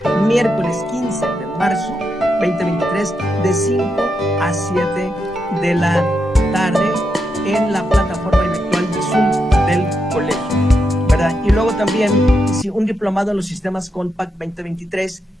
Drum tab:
SH |----------------|----------------|xxxxxxxxxx-xxx-x|xxxxxxxxxx-xxx-x|
SD |----------------|----------------|----r--r----r---|----r-------r---|
BD |----------------|----------------|o-------o-o-----|o-----o-o-o---o-|